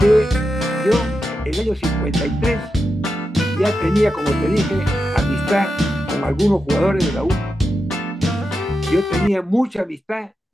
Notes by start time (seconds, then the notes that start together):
Already playing: D2
0.00 D3 F#3 B3 C4 E4, kick, closed hi-hat
0.31 C2 E3 G3 A#3 C4 D4, kick, closed hi-hat
0.61 C3 E3 A#3 D4, closed hi-hat
0.92 C2, snare, closed hi-hat
1.22 C3 E3 A#3 D4, closed hi-hat
1.39 C2
1.53 closed hi-hat
1.83 C2 C3 E3 G3 A#3 D4, closed hi-hat
2.14 G5, snare, closed hi-hat
2.30 D2
2.43 C3 E3 A#3 D4 E5, kick, closed hi-hat
2.75 G1 F3 A3 B3 D4, kick, closed hi-hat
3.04 G3 B3 F4 A4, closed hi-hat
3.35 G2, snare, closed hi-hat
3.40 B4
3.56 A4
3.65 G3 B3 F4 A4, closed hi-hat
3.82 D2
3.96 closed hi-hat
4.17 A4
4.26 D2 F3 G3 A3 B3 D4 F4 A4, closed hi-hat
4.31 E4
4.57 snare, closed hi-hat
4.62 D4
4.73 G1
4.86 G3 B3 F4 A4, kick, closed hi-hat
4.92 B3
5.17 D2 F#3 A3 C4 D4 E4, kick, closed hi-hat
5.47 D3 F#3 C4 E4, closed hi-hat
5.79 D2, snare, closed hi-hat
6.08 D3 F#3 C4 E4, muted fingered electric bass stroke, closed hi-hat
6.25 D2
6.39 closed hi-hat
6.69 D2 D3 F#3 A3 C4 E4, closed hi-hat
7.00 B1, snare, closed hi-hat
7.30 A1 D3 F#3 C4 E4, kick, closed hi-hat
7.60 G1 F3 A3 B3 D4, kick, closed hi-hat
7.91 G3 B3 F4 A4, closed hi-hat
8.21 G2, snare, closed hi-hat
8.26 A#3
8.42 D4
8.51 G3 B3 F4 A4, closed hi-hat
8.56 G4
8.69 D2
8.83 closed hi-hat
8.87 G4
9.12 D2 F3 G3 A3 B3 E4 F4 A4, closed hi-hat